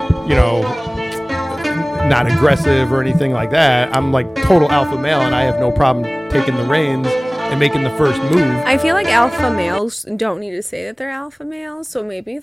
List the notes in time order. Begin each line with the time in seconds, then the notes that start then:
Already playing: A2 E3 C4
0.30 B3, tabla na
0.62 A3, tabla tin
0.97 A4
1.29 C4, tabla na, tabla ge
1.58 E4
1.64 D4
1.98 A4, tabla na, tabla ge
2.29 E4, tabla ge
2.64 D4, tabla tin, tabla ge
3.34 tabla na
3.68 A4
4.01 tabla tin, tabla ge
4.36 C4
4.69 D4, tabla na, tabla ge
5.12 E4
5.19 D4
5.36 tabla tin, tabla ge
6.03 A4, tabla tin
6.32 D4
6.38 C4 A4
6.70 tabla na
7.04 B3 A4
7.32 B3
7.37 A3 A4, tabla tin
7.71 A4, tabla na
8.05 C4 A4, tabla te
8.21 tabla te
8.33 D4 E4
8.38 A4, tabla ke
8.56 tabla te
8.72 tabla na, tabla ge
9.04 E4 A4, tabla ge
9.32 E4
9.38 A2 E3 D4, tabla tin, tabla ge
9.73 A4